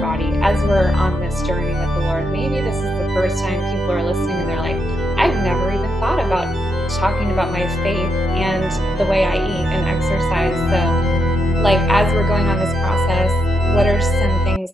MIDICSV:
0, 0, Header, 1, 2, 480
1, 0, Start_track
1, 0, Key_signature, 1, "major"
1, 0, Tempo, 526316
1, 36, Time_signature, 4, 2, 24, 8
1, 3893, Key_signature, 1, "minor"
1, 6277, Tempo, 515907
1, 13422, End_track
2, 0, Start_track
2, 0, Title_t, "Pipe organ"
2, 0, Program_c, 0, 19
2, 25, Note_on_c, 0, 26, 84
2, 26, Note_on_c, 0, 38, 84
2, 146, Note_on_c, 0, 50, 68
2, 256, Note_off_c, 0, 50, 0
2, 271, Note_on_c, 0, 62, 66
2, 378, Note_off_c, 0, 62, 0
2, 388, Note_on_c, 0, 71, 64
2, 495, Note_off_c, 0, 71, 0
2, 497, Note_on_c, 0, 74, 72
2, 609, Note_off_c, 0, 74, 0
2, 617, Note_on_c, 0, 79, 63
2, 728, Note_off_c, 0, 79, 0
2, 737, Note_on_c, 0, 74, 69
2, 848, Note_off_c, 0, 74, 0
2, 854, Note_on_c, 0, 83, 83
2, 952, Note_off_c, 0, 26, 0
2, 952, Note_off_c, 0, 38, 0
2, 961, Note_off_c, 0, 83, 0
2, 973, Note_on_c, 0, 38, 80
2, 974, Note_on_c, 0, 26, 88
2, 1102, Note_on_c, 0, 45, 55
2, 1210, Note_off_c, 0, 45, 0
2, 1225, Note_on_c, 0, 62, 65
2, 1332, Note_off_c, 0, 62, 0
2, 1339, Note_on_c, 0, 69, 61
2, 1449, Note_off_c, 0, 69, 0
2, 1462, Note_on_c, 0, 74, 66
2, 1571, Note_off_c, 0, 74, 0
2, 1576, Note_on_c, 0, 78, 62
2, 1688, Note_off_c, 0, 78, 0
2, 1701, Note_on_c, 0, 74, 59
2, 1812, Note_off_c, 0, 74, 0
2, 1816, Note_on_c, 0, 81, 79
2, 1915, Note_off_c, 0, 26, 0
2, 1915, Note_off_c, 0, 38, 0
2, 1925, Note_off_c, 0, 81, 0
2, 1935, Note_on_c, 0, 31, 69
2, 1936, Note_on_c, 0, 43, 71
2, 2068, Note_on_c, 0, 50, 53
2, 2179, Note_off_c, 0, 50, 0
2, 2192, Note_on_c, 0, 62, 55
2, 2302, Note_off_c, 0, 62, 0
2, 2318, Note_on_c, 0, 71, 48
2, 2426, Note_off_c, 0, 71, 0
2, 2439, Note_on_c, 0, 74, 61
2, 2547, Note_off_c, 0, 74, 0
2, 2563, Note_on_c, 0, 79, 56
2, 2670, Note_off_c, 0, 79, 0
2, 2676, Note_on_c, 0, 74, 56
2, 2787, Note_off_c, 0, 74, 0
2, 2807, Note_on_c, 0, 83, 73
2, 2914, Note_off_c, 0, 83, 0
2, 2928, Note_on_c, 0, 74, 63
2, 3035, Note_off_c, 0, 74, 0
2, 3049, Note_on_c, 0, 83, 59
2, 3156, Note_off_c, 0, 83, 0
2, 3169, Note_on_c, 0, 74, 58
2, 3276, Note_off_c, 0, 74, 0
2, 3282, Note_on_c, 0, 79, 56
2, 3393, Note_off_c, 0, 79, 0
2, 3413, Note_on_c, 0, 71, 54
2, 3519, Note_off_c, 0, 71, 0
2, 3529, Note_on_c, 0, 62, 52
2, 3638, Note_off_c, 0, 62, 0
2, 3646, Note_on_c, 0, 50, 45
2, 3756, Note_off_c, 0, 50, 0
2, 3770, Note_on_c, 0, 62, 46
2, 3849, Note_off_c, 0, 31, 0
2, 3850, Note_off_c, 0, 43, 0
2, 3873, Note_off_c, 0, 62, 0
2, 3889, Note_on_c, 0, 28, 74
2, 3890, Note_on_c, 0, 40, 75
2, 3890, Note_on_c, 0, 79, 86
2, 4034, Note_off_c, 0, 79, 0
2, 4052, Note_on_c, 0, 71, 64
2, 4195, Note_off_c, 0, 71, 0
2, 4211, Note_on_c, 0, 67, 62
2, 4354, Note_off_c, 0, 67, 0
2, 4366, Note_on_c, 0, 69, 55
2, 4503, Note_off_c, 0, 69, 0
2, 4535, Note_on_c, 0, 71, 67
2, 4674, Note_off_c, 0, 71, 0
2, 4688, Note_on_c, 0, 67, 56
2, 4830, Note_off_c, 0, 67, 0
2, 4841, Note_on_c, 0, 47, 65
2, 4842, Note_on_c, 0, 79, 75
2, 4986, Note_off_c, 0, 79, 0
2, 5003, Note_on_c, 0, 71, 65
2, 5056, Note_off_c, 0, 47, 0
2, 5146, Note_off_c, 0, 71, 0
2, 5166, Note_on_c, 0, 67, 66
2, 5307, Note_off_c, 0, 67, 0
2, 5328, Note_on_c, 0, 69, 63
2, 5461, Note_off_c, 0, 69, 0
2, 5486, Note_on_c, 0, 71, 68
2, 5626, Note_off_c, 0, 71, 0
2, 5639, Note_on_c, 0, 67, 61
2, 5761, Note_off_c, 0, 28, 0
2, 5761, Note_off_c, 0, 40, 0
2, 5774, Note_off_c, 0, 67, 0
2, 5799, Note_on_c, 0, 28, 77
2, 5800, Note_on_c, 0, 40, 74
2, 5802, Note_on_c, 0, 78, 72
2, 5942, Note_off_c, 0, 78, 0
2, 5960, Note_on_c, 0, 81, 85
2, 6101, Note_off_c, 0, 81, 0
2, 6120, Note_on_c, 0, 72, 65
2, 6260, Note_off_c, 0, 72, 0
2, 6281, Note_on_c, 0, 74, 59
2, 6416, Note_off_c, 0, 74, 0
2, 6446, Note_on_c, 0, 72, 65
2, 6586, Note_off_c, 0, 72, 0
2, 6609, Note_on_c, 0, 66, 66
2, 6739, Note_off_c, 0, 40, 0
2, 6741, Note_off_c, 0, 28, 0
2, 6748, Note_off_c, 0, 66, 0
2, 6758, Note_on_c, 0, 40, 74
2, 6760, Note_on_c, 0, 28, 70
2, 6760, Note_on_c, 0, 78, 76
2, 6903, Note_off_c, 0, 78, 0
2, 6926, Note_on_c, 0, 81, 75
2, 7066, Note_off_c, 0, 81, 0
2, 7087, Note_on_c, 0, 72, 68
2, 7227, Note_off_c, 0, 72, 0
2, 7254, Note_on_c, 0, 74, 62
2, 7384, Note_off_c, 0, 74, 0
2, 7406, Note_on_c, 0, 72, 71
2, 7547, Note_off_c, 0, 72, 0
2, 7569, Note_on_c, 0, 66, 68
2, 7691, Note_off_c, 0, 40, 0
2, 7692, Note_off_c, 0, 28, 0
2, 7701, Note_off_c, 0, 66, 0
2, 7722, Note_on_c, 0, 39, 78
2, 7723, Note_on_c, 0, 78, 82
2, 7724, Note_on_c, 0, 27, 82
2, 7865, Note_off_c, 0, 78, 0
2, 7887, Note_on_c, 0, 81, 92
2, 8028, Note_off_c, 0, 81, 0
2, 8047, Note_on_c, 0, 71, 73
2, 8188, Note_off_c, 0, 71, 0
2, 8204, Note_on_c, 0, 72, 64
2, 8340, Note_off_c, 0, 72, 0
2, 8372, Note_on_c, 0, 71, 69
2, 8512, Note_off_c, 0, 71, 0
2, 8526, Note_on_c, 0, 66, 72
2, 8669, Note_off_c, 0, 66, 0
2, 8672, Note_off_c, 0, 27, 0
2, 8674, Note_off_c, 0, 39, 0
2, 8691, Note_on_c, 0, 27, 81
2, 8692, Note_on_c, 0, 39, 80
2, 8693, Note_on_c, 0, 78, 83
2, 8832, Note_off_c, 0, 78, 0
2, 8846, Note_on_c, 0, 81, 81
2, 8988, Note_off_c, 0, 81, 0
2, 9012, Note_on_c, 0, 71, 80
2, 9151, Note_off_c, 0, 71, 0
2, 9176, Note_on_c, 0, 72, 70
2, 9306, Note_off_c, 0, 72, 0
2, 9333, Note_on_c, 0, 71, 81
2, 9471, Note_off_c, 0, 71, 0
2, 9493, Note_on_c, 0, 66, 71
2, 9618, Note_off_c, 0, 27, 0
2, 9618, Note_off_c, 0, 39, 0
2, 9625, Note_off_c, 0, 66, 0
2, 9645, Note_on_c, 0, 40, 88
2, 9645, Note_on_c, 0, 76, 80
2, 9647, Note_on_c, 0, 28, 94
2, 9787, Note_off_c, 0, 76, 0
2, 9803, Note_on_c, 0, 79, 110
2, 9946, Note_off_c, 0, 79, 0
2, 9964, Note_on_c, 0, 71, 75
2, 10106, Note_off_c, 0, 71, 0
2, 10127, Note_on_c, 0, 72, 69
2, 10261, Note_off_c, 0, 72, 0
2, 10283, Note_on_c, 0, 71, 76
2, 10425, Note_off_c, 0, 71, 0
2, 10442, Note_on_c, 0, 64, 69
2, 10584, Note_off_c, 0, 64, 0
2, 10609, Note_on_c, 0, 47, 80
2, 10610, Note_on_c, 0, 76, 85
2, 10748, Note_off_c, 0, 76, 0
2, 10758, Note_on_c, 0, 79, 86
2, 10819, Note_off_c, 0, 47, 0
2, 10901, Note_off_c, 0, 79, 0
2, 10916, Note_on_c, 0, 71, 76
2, 11059, Note_off_c, 0, 71, 0
2, 11071, Note_on_c, 0, 72, 72
2, 11210, Note_off_c, 0, 72, 0
2, 11232, Note_on_c, 0, 71, 85
2, 11377, Note_off_c, 0, 71, 0
2, 11394, Note_on_c, 0, 64, 71
2, 11522, Note_off_c, 0, 40, 0
2, 11523, Note_off_c, 0, 28, 0
2, 11532, Note_off_c, 0, 64, 0
2, 11560, Note_on_c, 0, 40, 82
2, 11562, Note_on_c, 0, 76, 85
2, 11565, Note_on_c, 0, 28, 91
2, 11702, Note_off_c, 0, 76, 0
2, 11718, Note_on_c, 0, 79, 94
2, 11859, Note_off_c, 0, 79, 0
2, 11884, Note_on_c, 0, 71, 82
2, 12021, Note_off_c, 0, 71, 0
2, 12038, Note_on_c, 0, 72, 69
2, 12171, Note_off_c, 0, 72, 0
2, 12199, Note_on_c, 0, 71, 73
2, 12337, Note_off_c, 0, 71, 0
2, 12360, Note_on_c, 0, 64, 71
2, 12498, Note_off_c, 0, 64, 0
2, 12518, Note_on_c, 0, 76, 87
2, 12520, Note_on_c, 0, 47, 78
2, 12658, Note_off_c, 0, 76, 0
2, 12675, Note_on_c, 0, 79, 85
2, 12730, Note_off_c, 0, 47, 0
2, 12817, Note_off_c, 0, 79, 0
2, 12836, Note_on_c, 0, 71, 77
2, 12977, Note_off_c, 0, 71, 0
2, 12998, Note_on_c, 0, 72, 73
2, 13132, Note_off_c, 0, 72, 0
2, 13163, Note_on_c, 0, 71, 81
2, 13302, Note_off_c, 0, 71, 0
2, 13327, Note_on_c, 0, 64, 69
2, 13422, Note_off_c, 0, 28, 0
2, 13422, Note_off_c, 0, 40, 0
2, 13422, Note_off_c, 0, 64, 0
2, 13422, End_track
0, 0, End_of_file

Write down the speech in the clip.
body as we're on this journey with the Lord? Maybe this is the first time people are listening and they're like, I've never even thought about talking about my faith and the way I eat and exercise. So, like, as we're going on this process, what are some things